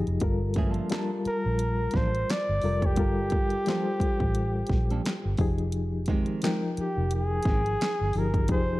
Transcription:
0.00 0.23 F3 medium
0.00 0.23 D#4 medium
0.00 0.23 G4 medium
0.00 0.23 G#4 medium
0.07 0.19 F1 medium
0.07 closed hi-hat soft
0.20 0.80 G1 loud
0.20 0.80 G3 medium
0.20 0.80 F4 medium
0.20 0.81 A4 medium
0.20 0.81 A#4 medium
0.20 kick medium
0.20 closed hi-hat medium
0.54 0.69 E3 medium
0.54 0.70 A3 medium
0.54 0.71 C#4 medium
0.54 kick medium
0.54 closed hi-hat medium
0.58 0.71 G#4 medium
0.69 0.88 F3 medium
0.69 0.89 A#3 medium
0.69 0.89 D4 medium
0.69 0.89 A4 medium
0.74 closed hi-hat soft
0.90 1.09 F3 medium
0.90 2.04 G3 medium
0.90 1.09 A#3 medium
0.90 1.09 D4 medium
0.90 2.05 F4 medium
0.90 1.10 A4 medium
0.90 2.05 A#4 medium
0.90 2.05 A5 medium
0.90 snare loud
0.90 clap medium
0.90 closed hi-hat medium
1.25 1.98 A#4 medium
1.25 muted fingered electric bass stroke soft
1.25 closed hi-hat medium
1.46 1.87 A#1 medium
1.59 closed hi-hat medium
1.91 2.23 A1 medium
1.91 2.08 F3 medium
1.91 kick medium
1.91 closed hi-hat medium
1.95 2.08 A#3 medium
1.95 2.08 D4 medium
1.95 2.09 A4 medium
1.95 2.32 C5 medium
1.95 snare soft
2.15 closed hi-hat soft
2.30 2.87 D5 medium
2.30 snare loud
2.30 clap medium
2.30 closed hi-hat medium
2.49 2.61 G1 medium
2.62 2.98 F1 medium
2.62 2.92 G3 medium
2.62 2.92 F4 medium
2.62 2.93 A4 medium
2.62 2.93 A#4 medium
2.62 open hi-hat soft
2.82 5.40 G4 medium
2.82 kick medium
2.82 closed hi-hat soft
2.96 3.56 G1 medium
2.96 3.56 G3 medium
2.96 3.56 F4 medium
2.96 3.57 A4 medium
2.96 3.57 A#4 medium
2.96 kick loud
2.96 closed hi-hat medium
3.30 kick medium
3.30 closed hi-hat medium
3.50 closed hi-hat soft
3.66 3.84 F3 medium
3.66 4.81 G3 medium
3.66 3.85 A#3 medium
3.66 3.85 D4 medium
3.66 4.81 F4 medium
3.66 4.81 A4 medium
3.66 3.85 A4 medium
3.66 4.82 C5 medium
3.66 snare loud
3.66 clap medium
3.66 closed hi-hat medium
4.00 muted fingered electric bass stroke soft
4.00 kick medium
4.00 closed hi-hat medium
4.20 4.62 A1 medium
4.20 kick medium
4.35 closed hi-hat medium
4.67 4.99 A#1 medium
4.67 kick medium
4.67 closed hi-hat medium
4.71 snare soft
4.90 5.01 F3 soft
4.90 5.01 A#3 soft
4.90 5.00 D4 medium
4.90 5.00 A4 medium
4.90 closed hi-hat soft
5.06 snare loud
5.06 clap medium
5.06 closed hi-hat medium
5.25 5.37 G1 medium
5.37 6.26 F1 medium
5.37 6.26 F3 medium
5.37 6.26 D#4 medium
5.37 6.27 G4 medium
5.37 6.27 G#4 medium
5.37 kick loud
5.37 open hi-hat soft
5.58 closed hi-hat soft
5.72 closed hi-hat medium
6.06 6.40 D#3 medium
6.06 6.40 G#3 medium
6.06 6.41 C4 medium
6.06 6.41 G4 medium
6.06 kick medium
6.06 closed hi-hat medium
6.26 closed hi-hat soft
6.42 6.60 D#3 medium
6.42 7.56 F3 medium
6.42 6.61 G#3 medium
6.42 6.61 C4 medium
6.42 7.57 D#4 medium
6.42 6.61 G4 medium
6.42 7.57 A#4 medium
6.42 7.57 G5 medium
6.42 snare loud
6.42 clap medium
6.42 closed hi-hat medium
6.77 7.11 G4 medium
6.77 muted fingered electric bass stroke soft
6.77 closed hi-hat medium
6.98 7.39 F1 medium
7.11 8.20 G#4 loud
7.11 closed hi-hat medium
7.43 7.75 G#1 medium
7.43 kick medium
7.43 closed hi-hat medium
7.47 7.60 D#3 medium
7.47 7.60 G#3 medium
7.47 7.60 C4 medium
7.47 7.61 G4 medium
7.47 snare soft
7.66 closed hi-hat soft
7.81 snare loud
7.81 clap medium
7.81 closed hi-hat medium
8.01 8.13 G1 medium
8.13 8.50 G1 medium
8.13 8.44 F3 medium
8.13 8.45 D#4 medium
8.13 8.45 G4 medium
8.13 8.45 G#4 medium
8.13 open hi-hat soft
8.18 8.51 A#4 medium
8.34 kick medium
8.34 closed hi-hat soft
8.48 8.80 F1 loud
8.48 8.80 F3 medium
8.48 8.80 D#4 medium
8.48 8.80 G4 medium
8.48 8.80 G#4 medium
8.48 8.80 C5 loud
8.48 kick medium
8.48 closed hi-hat medium

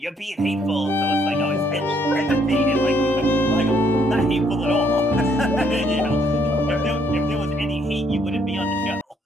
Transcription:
0.38 1.31 G2 soft
0.62 1.00 D4 soft
0.86 1.24 G4 soft
0.86 1.31 G5 soft
1.10 1.48 D4 soft
1.33 1.71 D3 soft
1.33 1.80 D5 soft
1.57 1.95 D4 soft
1.81 2.19 G4 soft
1.81 2.28 A#4 soft
2.05 2.29 D4 soft
2.28 3.20 A1 soft
2.28 2.37 C5 soft
2.51 2.89 C4 soft
2.51 2.77 D5 medium
2.75 3.13 F#4 soft
2.75 3.23 C5 medium
2.99 3.37 C4 soft
3.22 4.14 A1 soft
3.22 3.69 C5 medium
3.47 3.84 A2 soft
3.70 4.08 F#4 soft
3.70 4.16 A4 soft
3.94 4.18 C4 soft
4.17 5.10 A#1 soft
4.41 4.79 A#3 soft
4.65 5.04 D4 soft
4.65 5.14 D5 medium
4.88 5.12 A#3 soft
5.11 6.06 C2 soft
5.11 5.61 A4 soft
5.37 5.75 A3 soft
5.60 5.99 D#4 soft
5.60 5.85 C5 soft
5.83 6.09 A3 soft
5.83 6.09 D#5 soft
6.09 7.06 D2 soft
6.09 7.55 D5 soft
6.33 6.73 A#3 soft
6.57 6.98 D4 soft
6.84 7.09 A#3 soft
7.08 8.05 D2 soft
7.33 7.73 A3 soft
7.58 7.98 D4 soft
7.84 8.08 A3 soft
8.10 9.01 G2 soft
8.34 8.72 A#3 soft
8.56 8.96 D4 soft
8.56 9.01 A#5 soft
8.82 9.01 A#3 soft

